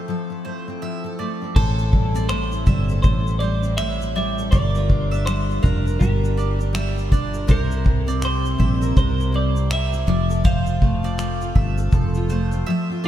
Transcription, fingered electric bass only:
1.56 2.63 A1 medium
2.67 3.01 G1 medium
3.04 4.48 A1 medium
4.53 5.60 G1 loud
5.64 5.98 F1 medium
6.01 7.45 G1 medium
7.49 8.56 C2 loud
8.60 8.94 A#1 medium
8.97 10.04 C2 medium
10.08 11.52 F1 medium
11.55 11.90 G1 medium
11.93 12.63 F1 medium

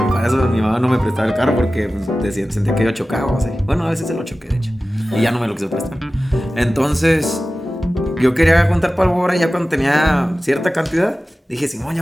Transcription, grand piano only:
0.11 0.28 D6 loud
0.29 0.39 E6 loud
0.38 0.55 G#3 medium
0.38 0.55 C4 medium
0.38 0.55 D#4 medium
0.38 0.56 G4 medium
0.43 0.86 D#6 loud
0.88 0.99 C6 loud
1.00 1.17 A#5 medium
1.16 1.28 G5 medium
1.29 1.47 D#5 loud
1.45 1.58 G#3 medium
1.45 1.58 B3 medium
1.45 1.58 D4 medium
1.45 1.59 F4 loud
1.45 2.15 E5 loud
2.08 2.19 G#3 medium
2.08 2.19 B3 medium
2.08 2.19 D4 medium
2.08 2.19 F4 medium
2.68 2.79 A2 medium
2.68 2.79 G3 medium
2.68 2.79 B3 medium
2.68 2.80 C4 medium
2.68 2.80 E4 medium
3.09 3.27 F#3 medium
3.09 3.27 G#3 medium
3.09 3.27 A#3 medium
3.09 3.27 B3 medium
3.09 3.28 D#4 medium
3.28 3.55 G3 medium
3.28 3.55 A3 soft
3.28 3.55 B3 medium
3.28 3.56 C4 soft
3.28 3.56 E4 medium
4.02 4.18 F3 medium
4.02 4.18 A3 soft
4.02 4.19 B3 soft
4.02 4.19 D4 soft
4.02 4.19 E4 medium
5.11 5.22 G3 medium
5.11 5.22 B3 medium
5.11 5.22 C4 medium
5.11 5.22 D4 medium
5.11 5.22 E4 medium
5.71 5.82 G3 medium
5.71 5.82 B3 medium
5.71 5.82 C4 medium
5.71 5.82 D4 medium
5.71 5.82 E4 medium
6.32 6.71 G3 medium
6.32 6.72 A3 medium
6.32 6.72 A#3 medium
6.32 6.72 D4 soft
6.32 6.72 G4 medium
7.22 7.62 G3 medium
7.22 7.62 A3 medium
7.22 7.62 A#3 medium
7.22 7.62 D4 medium
7.22 7.62 E4 medium
7.65 7.81 F3 medium
7.65 7.81 G3 soft
7.65 7.81 A3 soft
7.65 7.82 C4 soft
7.65 7.82 E4 medium
7.95 8.11 F3 medium
7.95 8.12 G3 medium
7.95 8.12 A3 medium
7.95 8.12 C4 medium
7.95 8.12 G4 medium
9.34 9.44 F3 medium
9.34 9.45 G3 medium
9.34 9.45 A3 medium
9.34 9.45 C#4 medium
9.34 9.45 E4 medium
9.94 10.05 F3 medium
9.94 10.05 A3 medium
9.94 10.05 C4 medium
9.94 10.06 D4 medium
9.94 10.06 E4 medium
10.55 10.65 F3 medium
10.55 10.66 A3 medium
10.55 10.66 C4 medium
10.55 10.66 D4 medium
10.55 10.66 E4 medium

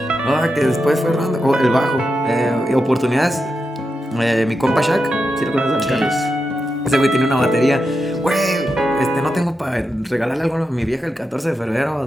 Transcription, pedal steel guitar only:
0.10 0.16 E5 medium
0.19 1.50 D5 medium
1.54 1.95 B4 medium
1.99 4.19 A4 medium
4.67 5.13 B4 medium
5.12 5.54 C#5 medium
5.58 5.99 E5 medium
6.02 6.89 F#5 medium
6.93 8.34 E5 medium
8.31 8.73 D5 medium
8.77 9.42 B4 medium

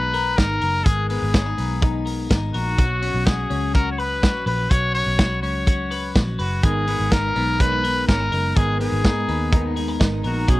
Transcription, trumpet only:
0.00 0.38 B4 loud
0.37 0.86 A#4 medium
0.85 1.08 G#4 loud
1.09 2.02 G#4 medium
2.54 3.27 F#4 medium
3.26 3.74 G#4 medium
3.74 3.90 A#4 medium
3.92 4.01 C#5 medium
3.99 4.47 B4 loud
4.47 4.72 B4 medium
4.71 4.94 C#5 loud
4.94 5.39 C#5 loud
5.42 6.11 C#5 medium
6.39 6.65 F#4 medium
6.64 7.14 G#4 medium
7.12 7.62 A#4 loud
7.60 8.08 B4 loud
8.08 8.58 A#4 medium
8.56 8.80 G#4 loud
8.81 9.73 G#4 medium
10.26 10.51 F#4 medium
10.49 10.60 G#4 medium

